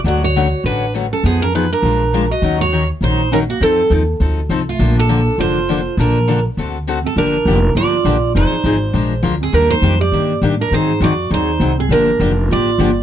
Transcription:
X:1
M:4/4
L:1/8
Q:"Swing" 1/4=203
K:Bb
V:1 name="Steel-string acoustic guitar"
d ^c3 _c2 z A | _A B _c B4 e- | e _d2 z c2 B _G | A2 z4 z F- |
F A3 c4 | B3 z4 A | B4 d4 | c6 z _A |
B c2 d3 z B | c2 d2 c3 _A | B4 d4 |]
V:2 name="Clarinet"
^F F3 D2 z ^C | _C _D E =D4 _G- | _G G2 z E2 _D B, | C2 z4 z A,- |
A, D3 F4 | D3 z4 C | D4 F4 | E4 z3 C |
D E2 G3 z D | E2 _G2 E3 C | D4 F4 |]
V:3 name="Steel-string acoustic guitar"
[D,^F,A,^C^F] z [D,F,A,CF] z [D,F,A,CF] z [D,F,A,CF] z | [F,_CE_A] z [F,CEA] z [F,_A,DFB] z [F,A,DFB] z | [E,_G,_DEB] z [E,G,DEB] z [E,G,DEB] z [E,G,DEB] z | [F,CEA] z [F,CEA] z [F,CEA] z [F,CEA] z |
[D,F,B,DA] z [D,F,B,DA] z [D,F,B,DA] z [D,F,B,DA] z | [D,F,B,DA] z [D,F,B,DA] z [D,A,C^FA] z [D,A,CFA] z | [D,F,B,DG] z [D,F,B,DG] z [D,F,B,DG] z [D,F,B,DG] z | [F,CE_A] z [F,CEA] z [F,_A,DFB] z [F,A,DFB] z |
[E,G,B,DG] z [E,G,B,DG] z [E,G,B,DG] z [E,G,B,DG] z | [E,_G,CE_A] z [E,G,CEA] z [E,G,CEA] z [E,G,CEA] z | [D,F,B,DG] z [D,F,B,DG] z [D,F,B,DG] z [D,F,B,DG] z |]
V:4 name="Upright bass" clef=bass
D,,4 A,,,4 | F,,4 B,,,4 | E,,4 B,,,4 | F,,2 E,,2 D,,2 C,,2 |
B,,,4 F,,,4 | B,,,4 D,,4 | G,,,2 F,,,2 G,,,2 B,,,2 | F,,, z _A,,,2 B,,,2 D,,2 |
E,,2 F,,2 G,,2 A,,2 | _A,,2 F,,2 E,,2 C,,2 | G,,,2 F,,,2 A,,,2 G,,,2 |]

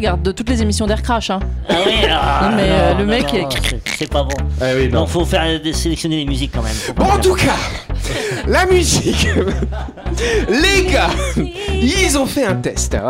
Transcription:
X:1
M:4/4
L:1/16
Q:"Swing 16ths" 1/4=111
K:Dlyd
V:1 name="FM bass" clef=bass
D,,2 z D,, E,,2 =C,,3 z B,,,2 z2 ^A,,,2 | B,,,2 z B,,, D,,2 A,,,3 z F,,,2 z2 C,,2 | D,,2 z D,, E,,2 =C,,3 z B,,,2 z2 ^A,,,2 | B,,,2 z B,,, D,,2 A,,,3 z F,,,2 z2 C,,2 |
D,,2 z D,, E,,2 =C,,3 z B,,,2 A,,, z A,,, ^A,,, | B,,,2 B,,,3 z D,,2 B,,,2 z2 B,, z B,,, C,, |]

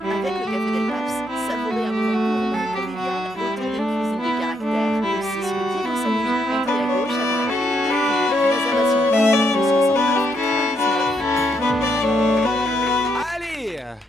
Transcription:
X:1
M:4/4
L:1/16
Q:1/4=72
K:Em
V:1 name="Violin"
z16 | z16 | B ^c d2 A2 B2 c d c2 e d c2 | B G A2 B B A2 B d ^c2 B4 |]
V:2 name="Violin"
E F G2 D2 E2 F G F2 A G F2 | E C D2 E E D2 E G F2 E4 | D2 E2 F2 G F E4 ^C4 | D2 E2 F2 E2 D4 F E F G |]
V:3 name="Viola"
G,2 A,2 B,2 C B, A,4 F,4 | G,2 A,2 B,2 A,2 G,4 B, A, B, C | B,2 B,2 ^C2 D2 C2 B,2 A,2 G,2 | B,2 ^C2 D2 C2 B,2 A,2 B,4 |]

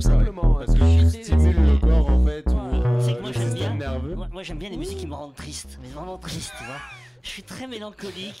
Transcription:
X:1
M:4/4
L:1/16
Q:1/4=118
K:B
V:1 name="Analog synth bass" clef=bass
E,,,2 z E,,, z E,,, E,,3 z D,,2 C,,2 A,,,2 | B,,,2 z B,,, z B,,, B,,3 z A,,2 G,,2 D,,2 | E,,,2 z E,,, z E,,, E,,3 z D,,2 C,,2 A,,,2 | B,,,2 z B,,, z B,,, B,,3 z G,,2 F,,2 A,,,2 |]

